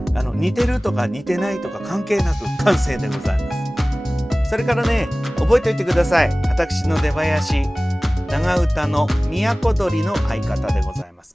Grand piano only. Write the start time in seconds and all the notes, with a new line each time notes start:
1.38 C5
1.65 C#5
2.18 G#5
2.44 G#5
2.71 F#5
3.24 E5
3.50 G#5
3.77 F#5
4.30 E5
4.84 C#5
5.37 C#5
5.63 E5
5.90 F#5
6.16 F#5
6.43 F#5
6.96 G#5
7.22 A5
7.49 G#5
7.75 F#5
8.29 D#5
9.88 C5
10.15 C#5
10.68 G#5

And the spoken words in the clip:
あの似てるとか似てないとか関係なく完成でございます。それからね覚えておいてください。私の出囃子長唄の都鳥の相方でございます。